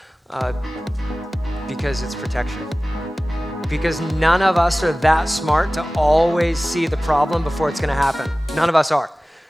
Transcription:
0.41 G#3 B3 D#4 G#4 B4, kick
0.63 G#2 G#3 B3 D#4 B4
0.75 G#3 B3 D#4 G#4 C#5
0.87 kick
0.98 G#2 G#3 B3 D#4 B4
1.10 G#3 B3 D#4 G#4 B4
1.33 G#3 B3 D#4 G#4 D#5, kick
1.44 G#2 G#3 B3 D#4 B4
1.68 G#3 B3 D#4 G#4 B4
1.79 G#2 G#3 B3 D#4 B4, kick
2.02 G#3 B3 D#4 G#4 B4
2.13 G#2 G#3 B3 D#4 B4
2.25 G#3 D#4 G#4, kick
2.48 G#2 G#3 B3 D#4 B4
2.60 G#3 B3 D#4 G#4 C#5
2.72 kick
2.82 G#2 G#3 B3 D#4 B4
2.95 G#3 B3 D#4 G#4 B4
3.18 G#3 B3 D#4 G#4 D#5, kick
3.29 G#2 G#3 B3 D#4 B4
3.52 G#3 B3 D#4 G#4 B4
3.63 G#2 G#3 B3 D#4 B4, kick
3.87 G#3 B3 D#4 G#4 B4
3.98 G#3 B3 E4 B4
4.10 G#3 B3 E4 G#4 B4, kick
4.32 G#3 B3 E4 B4
4.45 G#3 B3 E4 G#4 C#5
4.56 kick
4.67 G#3 B3 E4 B4
4.79 G#3 B3 E4 G#4 B4
5.02 G#3 B3 E4 G#4 E5, kick
5.13 G#3 B3 E4 B4
5.37 G#3 B3 E4 G#4 B4
5.48 G#3 B3 E4 B4, kick
5.72 G#3 B3 E4 G#4 B4
5.83 G#3 B3 E4 B4
5.95 G#3 B3 E4 B4, kick
6.17 G#3 B3 E4 B4
6.29 G#3 B3 E4 G#4 C#5
6.41 kick
6.52 G#3 B3 E4 B4
6.64 G#3 B3 E4 G#4 B4
6.87 G#3 B3 E4 G#4 E5, kick
6.98 G#3 B3 E4 B4
7.10 G#3 B3 E4 G#4 E5
7.32 G#3 B3 E4 B4, kick
7.45 G#3 B3 E4 G#4 C#5
7.67 F#3 A#3 C#4 A#4
7.79 A#3 C#4 F#4 A#4 C#5, kick
8.02 open hi-hat
8.14 A#3 C#4 F#4 A#4 D#5
8.25 kick
8.49 A#3 C#4 F#4 A#4 C#5, open hi-hat

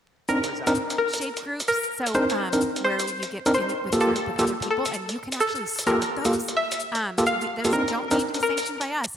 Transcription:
0.29 C4 D4 D#4 A#4, shaker
0.44 closed hi-hat, shaker
0.67 C4 D4 D#4 A#4, closed hi-hat, shaker
0.75 shaker
0.90 closed hi-hat, shaker
0.98 A#4
1.14 closed hi-hat, shaker
1.22 shaker
1.37 closed hi-hat, shaker
1.60 closed hi-hat, shaker
1.68 A#4, shaker
1.83 shaker
2.07 closed hi-hat, shaker
2.15 C4 D4 D#4 A#4 C5, shaker
2.30 closed hi-hat, shaker
2.53 C4 D4 D#4 A#4, closed hi-hat, shaker
2.61 shaker
2.76 closed hi-hat, shaker
2.85 C5
3.00 closed hi-hat, shaker
3.08 shaker
3.23 closed hi-hat, shaker
3.46 C4 D4 D#4 A#4, closed hi-hat, shaker
3.54 C5, shaker
3.69 shaker
3.93 A#3 F4 G4 A4, closed hi-hat, shaker
4.01 A#3 F4 G4 A4, shaker
4.16 closed hi-hat, shaker
4.39 A#3 F4 G4 A4, closed hi-hat, shaker
4.47 shaker
4.62 closed hi-hat, shaker
4.71 A4
4.86 closed hi-hat, shaker
4.94 shaker
5.09 closed hi-hat, shaker
5.32 closed hi-hat, shaker
5.40 A4, shaker
5.55 shaker
5.79 closed hi-hat, shaker
5.87 A#3 F4 G4 A4 A#4, shaker
6.02 closed hi-hat, shaker
6.25 A#3 F4 G4 A4, closed hi-hat, shaker
6.33 shaker
6.49 closed hi-hat, shaker
6.57 E5
6.72 closed hi-hat, shaker
6.80 shaker
6.95 closed hi-hat, shaker
7.18 A#3 F4 G4 A4, closed hi-hat, shaker
7.26 F5, shaker
7.42 shaker
7.65 A#3 F4 G4 A4, closed hi-hat, shaker
7.73 C4 D4 D#4 A#4, shaker
7.88 closed hi-hat, shaker
8.11 C4 D4 D#4 A#4, closed hi-hat, shaker
8.19 shaker
8.34 closed hi-hat, shaker
8.43 A#4
8.58 closed hi-hat, shaker
8.66 shaker
8.81 closed hi-hat, shaker

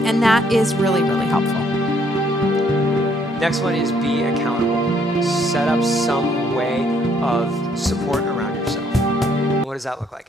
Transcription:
Already playing: D3 A#3 G4
0.00 D4
0.25 G3 G4
0.39 A#3
0.52 D3
0.79 G4
1.20 A#3
1.34 G3
1.74 G4
1.88 D4
2.15 G4
2.42 G3 A#3
2.69 D3 G4
2.83 A#3
2.97 G4
3.38 A#3
3.50 A#3 F4
3.65 D4
3.79 F4
4.06 A#3
4.20 G4
4.34 D4
4.59 A#3 F4
4.74 A#3
4.87 F3
5.15 F4
5.56 A#3
5.68 A#3
6.10 G4
6.23 D4
6.51 G4
6.77 A#3
7.05 F3 G4
7.19 A#3
7.32 F4
7.73 A#3
7.86 D3 G3 A#3 G4, cajon bass, cajon slap
8.00 D4, cajon slap
8.13 G4, cajon slap
8.40 A#3, cajon slap
8.54 G4, cajon slap
8.67 D4, cajon slap
8.81 cajon slap
8.95 G3 G4, cajon bass
9.10 A#3
9.22 D3, cajon slap
9.50 G4

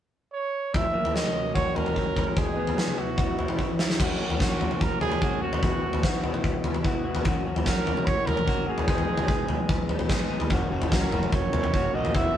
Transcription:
0.32 C#5
0.74 F#2 E5, kick, floor tom
0.94 A#3
1.05 floor tom
1.14 F#3 D#5, snare
1.26 mid tom
1.35 C#4
1.54 F#4 C#5, kick, floor tom
1.76 C#4 A#4, floor tom
1.86 floor tom
1.96 F#3, kick
2.16 C#4, kick, floor tom
2.36 E2 G#4, kick, floor tom
2.57 B3
2.67 floor tom
2.77 E3, snare
2.88 mid tom
2.98 E4 F#4
3.18 F#4, kick, floor tom
3.38 E4, floor tom
3.48 floor tom
3.59 E3, kick, high tom
3.79 E4, snare
3.90 snare
3.98 F#2 C#3 F#3 A#3 C#4 F#4, kick, floor tom, crash
4.19 F#3 A#3 C#4 F#4
4.30 floor tom
4.38 F#2 C#3 F#3 A#3 C#4 F#4, kick, snare
4.58 F#3 A#3 C#4 F#4, floor tom
4.71 mid tom
4.81 A#4, kick, floor tom
5.01 G#4, floor tom, mid tom
5.12 floor tom
5.20 F#3 A#3 C#4 F#4, kick
5.40 F#3 A#3 C#4 F#4
5.53 floor tom
5.61 E2 B2 E3 B3 E4 F#4, kick, floor tom
5.82 E3 B3 E4 F#4
5.93 floor tom
6.02 E2 B2 E3 B3 E4 F#4, kick, snare
6.23 E3 B3 E4 F#4, floor tom
6.34 mid tom
6.44 kick, floor tom
6.64 floor tom, mid tom
6.74 floor tom
6.84 E3 B3 E4 F#4, kick
7.04 E3 B3 E4 F#4
7.15 floor tom
7.24 F#2 C#3 F#3 A#3 C#4 F#4, kick, floor tom
7.46 F#3 A#3 C#4 F#4
7.56 floor tom
7.65 F#2 C#3 F#3 A#3 C#4 F#4 A#4, kick, snare
7.85 F#3 A#3 C#4 F#4, floor tom
7.97 mid tom
8.06 C#5, kick, floor tom
8.27 A#4, floor tom, mid tom
8.37 floor tom
8.45 F#3 A#3 C#4 F#4, kick
8.66 F#3 A#3 C#4 F#4 G#4
8.78 floor tom
8.87 G#2 D#3 G#3 B3 D#4 G#4, kick, floor tom
8.98 floor tom
9.08 G#3 B3 D#4 G#4
9.18 floor tom, mid tom
9.28 G#2 D#3 G#3 B3 D#4 G#4, kick
9.48 G#3 B3 D#4 G#4, floor tom
9.69 kick, floor tom
9.89 floor tom
9.99 floor tom
10.09 G#3 B3 D#4 G#4, kick, snare
10.30 G#3 B3 D#4 G#4
10.40 floor tom
10.50 F#1 F#2 C#3 F#3 A#3 C#4 F#4, kick, floor tom
10.70 F#1 F#3 A#3 C#4 F#4
10.82 floor tom
10.91 C#2 F#2 C#3 F#3 A#3 C#4 F#4 A#4, kick, snare
11.11 F#1 F#3 A#3 C#4 F#4, floor tom
11.23 mid tom
11.33 F#1 C#5, kick, floor tom
11.53 E2, floor tom, mid tom
11.64 floor tom
11.73 F#1 F#3 A#3 C#4 F#4, kick
11.93 A#1 F#3 A#3 C#4 F#4 D#5
12.05 floor tom
12.14 E1 E2 B2 E3 B3 E4 F#4 E5, kick, floor tom
12.34 E1 F#4

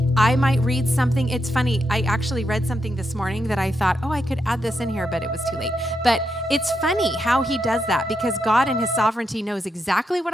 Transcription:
Already playing: E2 B2 E3 E4 B4 E5
4.49 E2 B2 E5

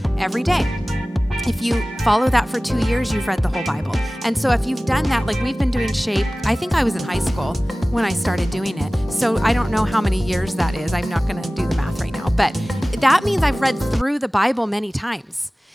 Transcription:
0.04 G1 F3 G3 A#3 D4 G4, muted clean electric guitar stroke, kick
0.19 muted clean electric guitar stroke
0.32 open hi-hat
0.46 G1 F3 G3 A#3 D4
0.59 F4 G4 A#4, kick, snare
0.87 G1 F4 G4 A#4, open hi-hat
1.15 muted clean electric guitar stroke, kick
1.30 G1 F4 G4 A#4
1.43 F1, open hi-hat
1.58 muted clean electric guitar stroke
1.71 F4 G4 A#4, kick, snare
1.99 A1 C4 G4 A4, open hi-hat
2.26 A1 E3 G3 A3 C4 G4, kick
2.41 muted clean electric guitar stroke
2.54 open hi-hat
2.68 A1 E3 G3 A3 C4 C5
2.82 C4 G4 A4, kick, snare
3.10 A1 C4 G4 A4, kick, open hi-hat
3.38 A1, muted clean electric guitar stroke, kick
3.53 C4 G4 A4, snare
3.66 A2, open hi-hat
3.80 G2, muted clean electric guitar stroke
3.93 C4 G4 A4, kick, snare
4.22 open hi-hat
4.37 A2
4.48 A1 E3 G3 A3 C4 G4, muted clean electric guitar stroke, kick
4.64 muted clean electric guitar stroke
4.77 open hi-hat
4.91 A1 E3 G3 A3 C4 C5
5.04 C4 G4 A4, kick, snare
5.32 A1 C4 G4 C5, open hi-hat
5.60 muted clean electric guitar stroke, kick
5.75 A1 C4 G4 C5
5.88 G1, open hi-hat
6.03 muted clean electric guitar stroke
6.15 C4 G4 A4 G5, kick, snare
6.44 D2 E5, open hi-hat
6.71 G1 F3 G3 A#3 D4 G4, kick, tambourine, cabasa
6.87 A#3, tambourine, high conga
6.99 F3, open hi-hat, high bongo, low conga, cabasa
7.13 G1 F3 G3 A#3 D4 A#4, tambourine, cabasa
7.26 F3, kick, snare, tambourine, high bongo, high conga, cabasa
7.42 F4, tambourine
7.55 G1 F3, kick, open hi-hat, cabasa
7.69 A#3, cross-stick, tambourine, high bongo, high conga, cabasa
7.82 G1 F3, kick, tambourine, cabasa
7.97 A#3, snare, tambourine, high bongo
8.10 G2 F3, open hi-hat, cabasa
8.24 F2 D4, cross-stick, tambourine, high conga, cabasa
8.38 F3, kick, snare, tambourine, high bongo, cabasa
8.53 F4, tambourine, low conga
8.65 F3, open hi-hat, high bongo, high conga, low conga, cabasa
8.80 G2 A#3, tambourine, cabasa
8.93 G1 F3 G3 A#3 D4 G4, kick, tambourine, cabasa
9.08 A#3, tambourine, high bongo, high conga
9.21 F3, open hi-hat, low conga, cabasa
9.36 G1 F3 G3 A#3 D4 A#4, tambourine, high bongo, cabasa
9.49 F3, kick, snare, tambourine, high conga, cabasa
9.64 F4, tambourine
9.77 G1 F3, open hi-hat, high bongo, cabasa
9.92 A#3, tambourine, high conga, cabasa
10.05 F3, kick, tambourine, high bongo, cabasa
10.19 G1 A#3, tambourine
10.32 F1 F3, open hi-hat, cabasa
10.47 D4, tambourine, high bongo, high conga, cabasa
10.60 F3, kick, snare, tambourine, cabasa
10.76 F4, tambourine, high bongo
10.88 A1 E3, open hi-hat, high conga, cabasa
11.02 A3, cross-stick, tambourine, low conga, cabasa
11.15 A1 E3 G3 A3 C4 G4, kick, tambourine, high bongo, cabasa
11.31 A3, tambourine, high conga
11.43 E3, open hi-hat, high bongo, low conga, cabasa
11.57 A1 E3 G3 A3 C4 C5, tambourine, cabasa
11.71 E3, kick, snare, tambourine, high conga, cabasa
11.86 E4, tambourine, high bongo
11.99 A1 E3, kick, open hi-hat, cabasa
12.14 A3, cross-stick, tambourine, high bongo, high conga, cabasa
12.27 A1 E3, kick, tambourine, cabasa
12.42 A3, snare, tambourine
12.55 A2 E3, open hi-hat, high bongo, cabasa
12.70 G2 C4, cross-stick, tambourine, high conga, cabasa
12.82 E3, kick, snare, tambourine, high bongo, cabasa
12.97 E4, tambourine, low conga
13.10 E3, open hi-hat, high conga, low conga, cabasa
13.24 A2 A3, tambourine, high bongo, cabasa
13.37 A1 E3 G3 A3 C4 G4, kick, tambourine, cabasa
13.52 A3, tambourine, high bongo, high conga
13.65 E3, open hi-hat, low conga, cabasa
13.80 A1 E3 G3 A3 C4 C5, tambourine, cabasa
13.92 E3, kick, snare, tambourine, high bongo, high conga, cabasa

